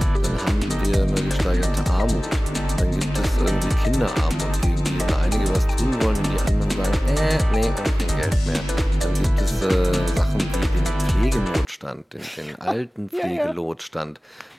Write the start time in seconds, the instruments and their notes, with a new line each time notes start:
Already playing: wobble bass G1, string machine E4 A4 B4 D6, string section E4 G5
0.01 tine electric piano E4 A4 B4 D5, kick, closed hi-hat, shaker
0.15 synth pluck G4, shaker
0.24 wobble bass E1, tine electric piano E4 A4 B4 D5, open hi-hat, shaker
0.38 tine electric piano E4 A4 B4 D5, shaker
0.47 kick, snare, shaker
0.61 wobble bass G1, snare, closed hi-hat, shaker
0.70 string machine D#4 G4 A4, tine electric piano D#4 G4 A4 D#5, string section D#4, open hi-hat, shaker
0.85 string section C4, closed hi-hat, shaker
0.93 wobble bass G1, synth pluck D#5, kick, closed hi-hat, shaker
1.08 shaker
1.17 snare, open hi-hat, shaker
1.31 tine electric piano D#4 G4 A4 D5, synth pluck C5, closed hi-hat, shaker
1.39 string section A5, kick, snare, shaker
1.54 shaker
1.63 wobble bass G1, tine electric piano D#4 G4 A4 D5, synth pluck D#5, open hi-hat, shaker
1.77 closed hi-hat, shaker
1.86 tine electric piano D#4 G4 A4 D#5, kick, closed hi-hat, shaker
2.00 synth pluck D#5, shaker
2.09 wobble bass G1, open hi-hat, shaker
2.23 tine electric piano D#4 G4 A4 D5, shaker
2.32 kick, snare, shaker
2.46 wobble bass G1, closed hi-hat, shaker
2.55 tine electric piano D#4 G4 A4 D5, snare, open hi-hat, shaker
2.69 closed hi-hat, shaker
2.78 wobble bass G1, synth pluck D#5, kick, closed hi-hat, shaker
2.92 shaker
3.01 snare, open hi-hat, shaker
3.15 tine electric piano D#4 G4 A4 D5, synth pluck C5, closed hi-hat, shaker
3.24 kick, snare, shaker
3.38 shaker
3.47 wobble bass G1, tine electric piano D#4 G4 A4 D5, synth pluck D#5, open hi-hat, shaker
3.62 closed hi-hat, shaker
3.70 tine electric piano D#4 G4 A4 D5, kick, closed hi-hat, shaker
3.85 synth pluck D#5, shaker
3.94 wobble bass G1, tine electric piano D#4 G4 A4 D5, open hi-hat, shaker
4.08 tine electric piano D#4 G4 A4 D5, shaker
4.17 kick, snare, shaker
4.31 wobble bass G1, snare, closed hi-hat, shaker
4.39 tine electric piano D#4 G4 A4 D#5, string machine B4, open hi-hat, shaker
4.54 closed hi-hat, shaker
4.63 wobble bass G1, synth pluck G5, kick, closed hi-hat, shaker
4.77 shaker
4.86 snare, open hi-hat, shaker
5.00 tine electric piano D#4 G4 A4 D5, synth pluck D#5, closed hi-hat, shaker
5.09 kick, snare, shaker
5.23 shaker
5.32 wobble bass G1, tine electric piano D#4 G4 A4 D5, synth pluck G5, open hi-hat, shaker
5.46 closed hi-hat, shaker
5.55 tine electric piano D#4 G4 A4 D#5, kick, closed hi-hat, shaker
5.69 synth pluck G5, shaker
5.78 wobble bass G1, open hi-hat, shaker
5.92 tine electric piano D#4 G4 A4 D5, shaker
6.01 kick, snare, shaker
6.15 wobble bass G1, closed hi-hat, shaker
6.24 tine electric piano D#4 G4 A4 D5, snare, open hi-hat, shaker
6.38 closed hi-hat, shaker
6.47 wobble bass G1, synth pluck D#5, kick, closed hi-hat, shaker
6.61 shaker
6.70 snare, open hi-hat, shaker
6.84 tine electric piano D#4 G4 A4 D5, synth pluck C5, closed hi-hat, shaker
6.93 kick, snare, shaker
7.08 closed hi-hat, shaker
7.16 wobble bass G1, tine electric piano D#4 G4 A4 D5, synth pluck D#5, open hi-hat, shaker
7.31 closed hi-hat, shaker
7.40 tine electric piano D#4 G4 A4 D5, kick, closed hi-hat, shaker
7.54 synth pluck G5, shaker
7.63 wobble bass G1, tine electric piano D#4 G4 A4 D5, open hi-hat, shaker
7.77 tine electric piano D#4 G4 A4 D5, closed hi-hat, shaker
7.86 kick, snare, shaker
8.00 snare, closed hi-hat, shaker
8.09 wobble bass G1, tine electric piano D#4 G4 A4 D#5, open hi-hat, shaker
8.23 wobble bass G2, closed hi-hat, shaker
8.31 wobble bass G1, string section E4, string machine E4 A4 B4 D5, synth pluck D5, kick, closed hi-hat, crash, shaker
8.46 shaker
8.51 string section B4 G5
8.55 snare, open hi-hat, shaker
8.69 tine electric piano E4 A4 B4 D5, synth pluck B4, closed hi-hat, shaker
8.78 kick, snare, shaker
8.92 shaker
9.01 wobble bass G1, tine electric piano E4 A4 B4 D5, synth pluck D5, open hi-hat, shaker
9.15 closed hi-hat, shaker
9.24 tine electric piano E4 A4 B4 E5, kick, closed hi-hat, shaker
9.38 synth pluck D5, shaker
9.47 wobble bass E1, open hi-hat, shaker
9.61 tine electric piano E4 A4 B4 D5, shaker
9.70 kick, snare, shaker
9.84 wobble bass G1, closed hi-hat, shaker
9.93 tine electric piano E4 A4 B4 D5, snare, open hi-hat, shaker
10.08 closed hi-hat, shaker
10.16 wobble bass G1, synth pluck E5, kick, closed hi-hat, shaker
10.31 shaker
10.40 snare, open hi-hat, shaker
10.53 tine electric piano E4 A4 B4 D5, synth pluck B4, closed hi-hat, shaker
10.63 kick, snare, shaker
10.77 shaker
10.86 wobble bass G1, tine electric piano E4 A4 B4 D5, synth pluck E5, open hi-hat, shaker
11.00 closed hi-hat, shaker
11.09 tine electric piano E4 A4 B4 D5, kick, closed hi-hat, shaker
11.23 synth pluck E5, shaker
11.32 wobble bass E1, tine electric piano E4 A4 B4 D5, open hi-hat, shaker
11.46 tine electric piano E4 A4 B4 D5, shaker
11.55 kick, snare, shaker